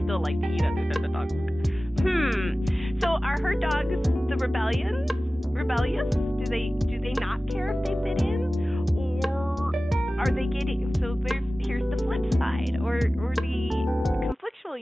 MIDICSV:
0, 0, Header, 1, 5, 480
1, 0, Start_track
1, 0, Tempo, 689655
1, 1377, Time_signature, 6, 3, 24, 8
1, 9968, End_track
2, 0, Start_track
2, 0, Title_t, "Clean electric guitar"
2, 0, Program_c, 0, 27
2, 301, Note_on_c, 0, 67, 66
2, 411, Note_off_c, 0, 67, 0
2, 414, Note_on_c, 0, 70, 65
2, 529, Note_off_c, 0, 70, 0
2, 534, Note_on_c, 0, 67, 62
2, 1228, Note_off_c, 0, 67, 0
2, 6778, Note_on_c, 0, 74, 64
2, 6891, Note_off_c, 0, 74, 0
2, 6901, Note_on_c, 0, 70, 76
2, 7013, Note_off_c, 0, 70, 0
2, 7015, Note_on_c, 0, 67, 66
2, 7244, Note_off_c, 0, 67, 0
2, 9968, End_track
3, 0, Start_track
3, 0, Title_t, "Tine electric piano"
3, 0, Program_c, 1, 4
3, 0, Note_on_c, 1, 55, 65
3, 0, Note_on_c, 1, 58, 59
3, 0, Note_on_c, 1, 62, 60
3, 0, Note_on_c, 1, 65, 72
3, 72, Control_c, 1, 64, 127
3, 1341, Note_off_c, 1, 55, 0
3, 1348, Note_off_c, 1, 58, 0
3, 1352, Note_off_c, 1, 62, 0
3, 1360, Note_off_c, 1, 65, 0
3, 1366, Note_on_c, 1, 55, 64
3, 1379, Note_on_c, 1, 59, 61
3, 1387, Control_c, 1, 64, 0
3, 1389, Note_on_c, 1, 61, 60
3, 1403, Note_on_c, 1, 64, 60
3, 1435, Note_off_c, 1, 64, 0
3, 1449, Note_on_c, 1, 66, 67
3, 1489, Control_c, 1, 64, 127
3, 2324, Note_off_c, 1, 61, 0
3, 2345, Note_on_c, 1, 69, 54
3, 2350, Note_on_c, 1, 61, 46
3, 2355, Note_off_c, 1, 66, 0
3, 2455, Note_off_c, 1, 69, 0
3, 2458, Note_off_c, 1, 61, 0
3, 2462, Note_on_c, 1, 71, 62
3, 2574, Note_off_c, 1, 71, 0
3, 2586, Note_on_c, 1, 73, 60
3, 2587, Note_on_c, 1, 64, 51
3, 2696, Note_off_c, 1, 64, 0
3, 2696, Note_off_c, 1, 73, 0
3, 2713, Note_on_c, 1, 69, 52
3, 2716, Note_on_c, 1, 61, 46
3, 2784, Note_off_c, 1, 55, 0
3, 2790, Note_off_c, 1, 59, 0
3, 2811, Note_on_c, 1, 59, 68
3, 2825, Note_on_c, 1, 60, 61
3, 2827, Control_c, 1, 64, 0
3, 2837, Note_on_c, 1, 64, 60
3, 2849, Note_on_c, 1, 65, 57
3, 2878, Note_off_c, 1, 65, 0
3, 2892, Note_on_c, 1, 66, 75
3, 2933, Note_off_c, 1, 69, 0
3, 2935, Note_off_c, 1, 61, 0
3, 2949, Control_c, 1, 64, 127
3, 3755, Note_off_c, 1, 59, 0
3, 3762, Note_off_c, 1, 60, 0
3, 3768, Note_off_c, 1, 64, 0
3, 3796, Note_off_c, 1, 66, 0
3, 3904, Note_on_c, 1, 60, 51
3, 3905, Note_on_c, 1, 69, 56
3, 4015, Note_off_c, 1, 60, 0
3, 4015, Note_off_c, 1, 69, 0
3, 4031, Note_on_c, 1, 71, 62
3, 4037, Note_on_c, 1, 62, 50
3, 4138, Note_off_c, 1, 71, 0
3, 4142, Note_off_c, 1, 62, 0
3, 4150, Note_on_c, 1, 74, 57
3, 4156, Note_on_c, 1, 66, 43
3, 4253, Note_on_c, 1, 57, 61
3, 4264, Note_on_c, 1, 59, 57
3, 4268, Control_c, 1, 64, 0
3, 4274, Note_on_c, 1, 62, 60
3, 4276, Note_off_c, 1, 66, 0
3, 4285, Note_on_c, 1, 66, 67
3, 4372, Note_off_c, 1, 74, 0
3, 4390, Control_c, 1, 64, 127
3, 5207, Note_off_c, 1, 62, 0
3, 5212, Note_off_c, 1, 66, 0
3, 5218, Note_on_c, 1, 71, 57
3, 5224, Note_on_c, 1, 62, 47
3, 5331, Note_off_c, 1, 71, 0
3, 5335, Note_off_c, 1, 62, 0
3, 5347, Note_on_c, 1, 76, 62
3, 5353, Note_on_c, 1, 67, 53
3, 5457, Note_off_c, 1, 76, 0
3, 5460, Note_off_c, 1, 67, 0
3, 5462, Note_on_c, 1, 74, 62
3, 5466, Note_on_c, 1, 66, 51
3, 5574, Note_off_c, 1, 74, 0
3, 5576, Note_off_c, 1, 66, 0
3, 5589, Note_on_c, 1, 71, 53
3, 5591, Note_on_c, 1, 62, 47
3, 5667, Note_off_c, 1, 57, 0
3, 5673, Note_off_c, 1, 59, 0
3, 5680, Note_on_c, 1, 55, 68
3, 5691, Note_on_c, 1, 58, 60
3, 5696, Note_off_c, 1, 62, 0
3, 5705, Note_on_c, 1, 62, 57
3, 5708, Control_c, 1, 64, 0
3, 5717, Note_on_c, 1, 65, 74
3, 5811, Note_off_c, 1, 71, 0
3, 5840, Control_c, 1, 64, 127
3, 7101, Note_off_c, 1, 55, 0
3, 7107, Note_off_c, 1, 58, 0
3, 7113, Note_off_c, 1, 62, 0
3, 7118, Note_on_c, 1, 55, 66
3, 7119, Note_off_c, 1, 65, 0
3, 7131, Note_on_c, 1, 59, 64
3, 7142, Note_on_c, 1, 61, 60
3, 7147, Control_c, 1, 64, 0
3, 7153, Note_on_c, 1, 66, 72
3, 7259, Control_c, 1, 64, 127
3, 7840, Note_off_c, 1, 59, 0
3, 7845, Note_off_c, 1, 61, 0
3, 7851, Note_off_c, 1, 66, 0
3, 8093, Note_on_c, 1, 67, 56
3, 8099, Note_on_c, 1, 59, 44
3, 8209, Note_off_c, 1, 67, 0
3, 8212, Note_off_c, 1, 59, 0
3, 8218, Note_on_c, 1, 71, 64
3, 8332, Note_off_c, 1, 71, 0
3, 8342, Note_on_c, 1, 69, 64
3, 8348, Note_on_c, 1, 61, 53
3, 8454, Note_off_c, 1, 69, 0
3, 8457, Note_off_c, 1, 61, 0
3, 8458, Note_on_c, 1, 66, 53
3, 8465, Note_on_c, 1, 57, 47
3, 8540, Note_off_c, 1, 55, 0
3, 8560, Note_on_c, 1, 54, 66
3, 8570, Note_on_c, 1, 59, 62
3, 8581, Note_on_c, 1, 60, 65
3, 8586, Control_c, 1, 64, 0
3, 8593, Note_on_c, 1, 64, 73
3, 8686, Note_off_c, 1, 66, 0
3, 8689, Note_off_c, 1, 57, 0
3, 8719, Control_c, 1, 64, 127
3, 9279, Note_off_c, 1, 59, 0
3, 9285, Note_off_c, 1, 60, 0
3, 9291, Note_off_c, 1, 64, 0
3, 9300, Note_on_c, 1, 64, 53
3, 9412, Note_off_c, 1, 64, 0
3, 9420, Note_on_c, 1, 66, 60
3, 9424, Note_on_c, 1, 57, 46
3, 9532, Note_off_c, 1, 66, 0
3, 9535, Note_off_c, 1, 57, 0
3, 9537, Note_on_c, 1, 69, 58
3, 9537, Note_on_c, 1, 81, 59
3, 9542, Note_on_c, 1, 60, 53
3, 9649, Note_off_c, 1, 81, 0
3, 9651, Note_off_c, 1, 69, 0
3, 9654, Note_off_c, 1, 60, 0
3, 9654, Note_on_c, 1, 71, 65
3, 9657, Note_on_c, 1, 79, 62
3, 9661, Note_on_c, 1, 62, 53
3, 9769, Note_off_c, 1, 79, 0
3, 9770, Note_off_c, 1, 71, 0
3, 9773, Note_off_c, 1, 62, 0
3, 9777, Note_on_c, 1, 78, 65
3, 9781, Note_on_c, 1, 72, 61
3, 9784, Note_on_c, 1, 64, 50
3, 9893, Note_off_c, 1, 72, 0
3, 9895, Note_off_c, 1, 64, 0
3, 9896, Note_on_c, 1, 71, 50
3, 9904, Note_on_c, 1, 62, 44
3, 9968, Note_off_c, 1, 54, 0
3, 9968, Note_off_c, 1, 62, 0
3, 9968, Note_off_c, 1, 71, 0
3, 9968, Note_off_c, 1, 78, 0
3, 9968, End_track
4, 0, Start_track
4, 0, Title_t, "Analog synth bass"
4, 0, Program_c, 2, 38
4, 0, Note_on_c, 2, 39, 94
4, 871, Note_off_c, 2, 39, 0
4, 907, Note_on_c, 2, 39, 81
4, 1149, Note_on_c, 2, 34, 83
4, 1160, Note_off_c, 2, 39, 0
4, 1360, Note_off_c, 2, 34, 0
4, 1384, Note_on_c, 2, 33, 95
4, 2793, Note_off_c, 2, 33, 0
4, 2824, Note_on_c, 2, 38, 91
4, 3753, Note_off_c, 2, 38, 0
4, 3785, Note_on_c, 2, 38, 87
4, 3997, Note_off_c, 2, 38, 0
4, 4027, Note_on_c, 2, 32, 86
4, 4239, Note_off_c, 2, 32, 0
4, 4263, Note_on_c, 2, 31, 93
4, 5672, Note_off_c, 2, 31, 0
4, 5704, Note_on_c, 2, 39, 96
4, 6633, Note_off_c, 2, 39, 0
4, 6667, Note_on_c, 2, 39, 86
4, 6906, Note_on_c, 2, 34, 85
4, 6917, Note_off_c, 2, 39, 0
4, 7118, Note_off_c, 2, 34, 0
4, 7141, Note_on_c, 2, 33, 94
4, 8551, Note_off_c, 2, 33, 0
4, 8580, Note_on_c, 2, 38, 93
4, 9511, Note_off_c, 2, 38, 0
4, 9543, Note_on_c, 2, 38, 89
4, 9756, Note_off_c, 2, 38, 0
4, 9785, Note_on_c, 2, 32, 86
4, 9968, Note_off_c, 2, 32, 0
4, 9968, End_track
5, 0, Start_track
5, 0, Title_t, "Drums"
5, 175, Note_on_c, 9, 42, 43
5, 244, Note_off_c, 9, 42, 0
5, 408, Note_on_c, 9, 42, 41
5, 418, Note_on_c, 9, 36, 68
5, 478, Note_off_c, 9, 42, 0
5, 488, Note_off_c, 9, 36, 0
5, 652, Note_on_c, 9, 42, 52
5, 666, Note_on_c, 9, 37, 91
5, 721, Note_off_c, 9, 42, 0
5, 736, Note_off_c, 9, 37, 0
5, 901, Note_on_c, 9, 42, 38
5, 970, Note_off_c, 9, 42, 0
5, 1144, Note_on_c, 9, 36, 83
5, 1147, Note_on_c, 9, 42, 45
5, 1214, Note_off_c, 9, 36, 0
5, 1217, Note_off_c, 9, 42, 0
5, 1376, Note_on_c, 9, 42, 60
5, 1379, Note_on_c, 9, 36, 98
5, 1446, Note_off_c, 9, 42, 0
5, 1449, Note_off_c, 9, 36, 0
5, 1617, Note_on_c, 9, 42, 47
5, 1687, Note_off_c, 9, 42, 0
5, 1857, Note_on_c, 9, 42, 44
5, 1863, Note_on_c, 9, 36, 72
5, 1926, Note_off_c, 9, 42, 0
5, 1932, Note_off_c, 9, 36, 0
5, 2095, Note_on_c, 9, 42, 57
5, 2110, Note_on_c, 9, 37, 91
5, 2165, Note_off_c, 9, 42, 0
5, 2180, Note_off_c, 9, 37, 0
5, 2344, Note_on_c, 9, 42, 37
5, 2414, Note_off_c, 9, 42, 0
5, 2582, Note_on_c, 9, 42, 44
5, 2652, Note_off_c, 9, 42, 0
5, 2814, Note_on_c, 9, 42, 62
5, 2818, Note_on_c, 9, 36, 92
5, 2884, Note_off_c, 9, 42, 0
5, 2888, Note_off_c, 9, 36, 0
5, 3058, Note_on_c, 9, 42, 49
5, 3127, Note_off_c, 9, 42, 0
5, 3291, Note_on_c, 9, 42, 41
5, 3300, Note_on_c, 9, 36, 69
5, 3361, Note_off_c, 9, 42, 0
5, 3369, Note_off_c, 9, 36, 0
5, 3534, Note_on_c, 9, 42, 57
5, 3549, Note_on_c, 9, 37, 95
5, 3604, Note_off_c, 9, 42, 0
5, 3619, Note_off_c, 9, 37, 0
5, 3778, Note_on_c, 9, 42, 36
5, 3848, Note_off_c, 9, 42, 0
5, 4019, Note_on_c, 9, 42, 44
5, 4022, Note_on_c, 9, 36, 78
5, 4089, Note_off_c, 9, 42, 0
5, 4091, Note_off_c, 9, 36, 0
5, 4259, Note_on_c, 9, 36, 89
5, 4259, Note_on_c, 9, 42, 61
5, 4328, Note_off_c, 9, 42, 0
5, 4329, Note_off_c, 9, 36, 0
5, 4495, Note_on_c, 9, 42, 47
5, 4565, Note_off_c, 9, 42, 0
5, 4738, Note_on_c, 9, 42, 42
5, 4741, Note_on_c, 9, 36, 70
5, 4808, Note_off_c, 9, 42, 0
5, 4811, Note_off_c, 9, 36, 0
5, 4978, Note_on_c, 9, 42, 55
5, 4993, Note_on_c, 9, 37, 90
5, 5047, Note_off_c, 9, 42, 0
5, 5062, Note_off_c, 9, 37, 0
5, 5225, Note_on_c, 9, 42, 35
5, 5294, Note_off_c, 9, 42, 0
5, 5467, Note_on_c, 9, 42, 43
5, 5537, Note_off_c, 9, 42, 0
5, 5699, Note_on_c, 9, 36, 99
5, 5699, Note_on_c, 9, 42, 59
5, 5768, Note_off_c, 9, 36, 0
5, 5769, Note_off_c, 9, 42, 0
5, 5939, Note_on_c, 9, 42, 48
5, 6009, Note_off_c, 9, 42, 0
5, 6176, Note_on_c, 9, 42, 45
5, 6181, Note_on_c, 9, 36, 71
5, 6246, Note_off_c, 9, 42, 0
5, 6251, Note_off_c, 9, 36, 0
5, 6416, Note_on_c, 9, 42, 59
5, 6431, Note_on_c, 9, 37, 95
5, 6486, Note_off_c, 9, 42, 0
5, 6501, Note_off_c, 9, 37, 0
5, 6663, Note_on_c, 9, 42, 37
5, 6732, Note_off_c, 9, 42, 0
5, 6901, Note_on_c, 9, 36, 82
5, 6903, Note_on_c, 9, 42, 45
5, 6971, Note_off_c, 9, 36, 0
5, 6973, Note_off_c, 9, 42, 0
5, 7137, Note_on_c, 9, 36, 96
5, 7138, Note_on_c, 9, 42, 64
5, 7207, Note_off_c, 9, 36, 0
5, 7208, Note_off_c, 9, 42, 0
5, 7381, Note_on_c, 9, 42, 44
5, 7451, Note_off_c, 9, 42, 0
5, 7616, Note_on_c, 9, 42, 42
5, 7620, Note_on_c, 9, 36, 70
5, 7686, Note_off_c, 9, 42, 0
5, 7689, Note_off_c, 9, 36, 0
5, 7854, Note_on_c, 9, 42, 52
5, 7869, Note_on_c, 9, 37, 96
5, 7924, Note_off_c, 9, 42, 0
5, 7938, Note_off_c, 9, 37, 0
5, 8101, Note_on_c, 9, 42, 38
5, 8171, Note_off_c, 9, 42, 0
5, 8342, Note_on_c, 9, 42, 47
5, 8412, Note_off_c, 9, 42, 0
5, 8574, Note_on_c, 9, 42, 63
5, 8575, Note_on_c, 9, 36, 94
5, 8643, Note_off_c, 9, 42, 0
5, 8645, Note_off_c, 9, 36, 0
5, 8816, Note_on_c, 9, 42, 48
5, 8886, Note_off_c, 9, 42, 0
5, 9056, Note_on_c, 9, 42, 41
5, 9059, Note_on_c, 9, 36, 69
5, 9126, Note_off_c, 9, 42, 0
5, 9129, Note_off_c, 9, 36, 0
5, 9296, Note_on_c, 9, 42, 56
5, 9311, Note_on_c, 9, 37, 98
5, 9365, Note_off_c, 9, 42, 0
5, 9380, Note_off_c, 9, 37, 0
5, 9546, Note_on_c, 9, 42, 40
5, 9615, Note_off_c, 9, 42, 0
5, 9780, Note_on_c, 9, 36, 80
5, 9782, Note_on_c, 9, 42, 44
5, 9850, Note_off_c, 9, 36, 0
5, 9852, Note_off_c, 9, 42, 0
5, 9968, End_track
0, 0, End_of_file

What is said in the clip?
still like to eat others at the dog park. Hmm. So are her dogs the rebellions? Rebellious? Do they do they not care if they fit in, or are they getting? So there's here's the flip side, or or the conflictual